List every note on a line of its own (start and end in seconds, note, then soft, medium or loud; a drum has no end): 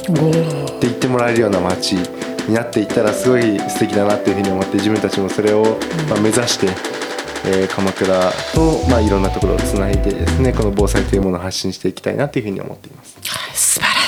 0.00 0.14 C4 medium
0.00 2.86 C4 medium
0.00 0.15 E4 medium
0.00 0.17 F#4 medium
0.00 2.86 A4 medium
0.00 0.17 B4 loud
0.00 2.86 B4 medium
0.00 0.25 C5 medium
0.00 5.78 E5 medium
0.00 riser medium
0.14 0.29 C4 medium
0.14 0.31 E4 medium
0.14 0.32 F#4 medium
0.14 0.32 B4 medium
0.14 cross-stick soft
0.14 snare medium
0.14 closed hi-hat medium
0.30 1.33 C4 medium
0.30 1.34 E4 medium
0.30 kick medium
0.30 snare medium
0.30 closed hi-hat medium
0.34 1.35 F#4 medium
0.34 1.36 B4 medium
0.50 closed hi-hat medium
0.67 kick medium
0.67 closed hi-hat medium
0.85 snare medium
0.85 closed hi-hat medium
1.02 kick loud
1.02 snare medium
1.02 closed hi-hat medium
1.11 cross-stick soft
1.19 closed hi-hat medium
1.28 snare medium
1.34 1.66 C4 medium
1.34 1.68 E4 medium
1.34 1.69 F#4 medium
1.34 1.69 B4 loud
1.34 kick loud
1.34 closed hi-hat medium
1.45 cross-stick medium
1.53 snare medium
1.53 closed hi-hat medium
1.67 2.87 C4 medium
1.67 2.88 E4 medium
1.67 kick medium
1.67 snare medium
1.67 closed hi-hat medium
1.71 2.88 F#4 medium
1.71 2.90 B4 medium
1.87 closed hi-hat medium
1.97 snare medium
2.05 kick loud
2.05 closed hi-hat medium
2.14 cross-stick soft
2.22 snare medium
2.22 closed hi-hat medium
2.39 kick loud
2.39 snare medium
2.39 closed hi-hat medium
2.56 closed hi-hat medium
2.73 3.09 E5 loud
2.73 kick loud
2.73 closed hi-hat medium
2.89 5.79 G3 medium
2.89 3.03 D4 medium
2.89 8.52 E4 medium
2.89 3.05 F#4 medium
2.89 3.06 G4 medium
2.89 3.06 B4 medium
2.89 5.79 D5 medium
2.89 cross-stick soft
2.89 snare medium
2.89 closed hi-hat medium
3.04 4.07 D4 medium
3.04 4.08 F#4 medium
3.04 3.26 D5 medium
3.04 kick loud
3.04 snare medium
3.04 closed hi-hat medium
3.08 4.09 G4 medium
3.08 4.10 B4 loud
3.25 3.59 E5 loud
3.25 snare medium
3.25 closed hi-hat medium
3.42 kick loud
3.42 snare medium
3.42 closed hi-hat medium
3.59 4.12 F#5 loud
3.59 snare medium
3.59 closed hi-hat medium
3.76 kick loud
3.76 snare medium
3.76 closed hi-hat medium
3.93 snare medium
3.93 closed hi-hat medium
4.09 4.40 D4 medium
4.09 4.42 F#4 medium
4.09 4.43 G4 medium
4.09 4.44 B4 loud
4.09 4.30 D5 loud
4.09 kick loud
4.09 snare medium
4.09 closed hi-hat medium
4.27 5.31 G5 loud
4.27 snare medium
4.27 closed hi-hat medium
4.42 5.61 D4 medium
4.42 5.62 E4 medium
4.42 kick loud
4.42 snare medium
4.42 closed hi-hat medium
4.46 5.63 G4 medium
4.46 5.64 B4 medium
4.62 snare medium
4.62 closed hi-hat medium
4.79 kick loud
4.79 snare medium
4.79 closed hi-hat medium
4.96 snare medium
4.96 closed hi-hat medium
5.13 kick loud
5.13 snare medium
5.13 closed hi-hat medium
5.30 snare medium
5.30 closed hi-hat medium
5.47 kick loud
5.47 snare medium
5.47 closed hi-hat medium
5.63 5.77 D4 medium
5.63 5.80 F#4 medium
5.63 5.80 G4 medium
5.63 5.81 B4 medium
5.63 snare medium
5.63 closed hi-hat medium
5.79 6.81 D4 medium
5.79 6.82 E4 medium
5.79 8.54 A4 medium
5.79 8.53 B4 medium
5.79 8.54 G5 medium
5.79 kick loud
5.79 snare medium
5.79 closed hi-hat medium
5.83 6.83 A4 medium
5.83 6.84 B4 loud
5.91 snare medium
5.99 snare medium
5.99 closed hi-hat medium
6.08 snare medium
6.16 kick loud
6.16 snare loud
6.16 closed hi-hat loud
6.25 snare medium
6.33 snare medium
6.33 closed hi-hat medium
6.42 snare medium
6.50 kick loud
6.50 snare medium
6.50 closed hi-hat medium
6.59 snare medium
6.67 snare medium
6.67 closed hi-hat medium
6.77 snare medium
6.83 7.14 D4 loud
6.83 7.16 E4 medium
6.83 7.17 A4 medium
6.83 7.18 B4 loud
6.83 kick loud
6.83 snare loud
6.83 closed hi-hat loud
6.94 snare medium
7.02 snare loud
7.02 closed hi-hat medium
7.11 snare medium
7.16 8.35 D4 medium
7.16 8.36 E4 medium
7.16 kick loud
7.16 snare loud
7.16 closed hi-hat loud
7.20 8.37 A4 medium
7.20 8.39 B4 medium
7.28 snare medium
7.36 snare loud
7.36 closed hi-hat medium
7.45 snare medium
7.53 kick loud
7.53 snare loud
7.53 closed hi-hat loud
7.62 snare medium
7.70 snare loud
7.70 closed hi-hat medium
7.79 snare medium
7.87 kick loud
7.87 snare loud
7.87 closed hi-hat loud
7.87 reverse cymbal medium
7.97 snare loud
8.04 snare loud
8.04 closed hi-hat medium
8.14 snare medium
8.22 kick loud
8.22 snare loud
8.22 closed hi-hat loud
8.31 snare loud
8.37 8.53 D4 medium
8.37 8.53 E4 medium
8.37 8.54 A4 medium
8.37 8.55 B4 medium
8.37 8.58 E5 loud
8.37 snare loud
8.37 closed hi-hat medium
8.48 snare loud
8.53 8.64 A1 loud
8.53 9.55 C4 medium
8.53 9.56 E4 medium
8.53 8.92 F#5 loud
8.53 kick loud
8.53 closed hi-hat loud
8.53 crash loud
8.53 downlifter medium
8.57 9.57 F#4 medium
8.57 9.59 B4 loud
8.73 closed hi-hat medium
8.82 9.06 E2 loud
8.90 9.26 A5 loud
8.90 snare loud
8.90 closed hi-hat loud
9.07 9.32 A1 medium
9.07 closed hi-hat medium
9.24 9.43 F#5 loud
9.24 closed hi-hat loud
9.34 cross-stick soft
9.42 9.67 A1 medium
9.42 9.75 E5 loud
9.42 kick loud
9.42 closed hi-hat medium
9.57 9.88 C4 loud
9.57 9.91 E4 medium
9.57 9.92 F#4 medium
9.57 9.92 B4 loud
9.57 snare loud
9.57 closed hi-hat loud
9.68 9.92 A1 medium
9.68 cross-stick medium
9.76 10.08 E5 medium
9.76 closed hi-hat medium
9.90 10.02 A1 loud
9.90 11.10 C4 medium
9.90 11.11 E4 medium
9.90 kick loud
9.90 closed hi-hat medium
9.94 11.12 F#4 medium
9.94 11.13 B4 medium
10.10 closed hi-hat medium
10.20 10.43 E2 medium
10.28 snare loud
10.28 closed hi-hat loud
10.37 cross-stick soft
10.45 10.70 A1 medium
10.45 closed hi-hat medium
10.54 snare soft
10.62 closed hi-hat medium
10.79 11.04 A1 medium
10.79 kick loud
10.79 closed hi-hat medium
10.96 snare loud
10.96 closed hi-hat loud
11.06 11.23 A1 medium
11.12 11.23 C4 medium
11.12 11.23 E4 medium
11.12 11.23 F#4 medium
11.12 11.23 B4 medium
11.12 cross-stick soft
11.12 closed hi-hat medium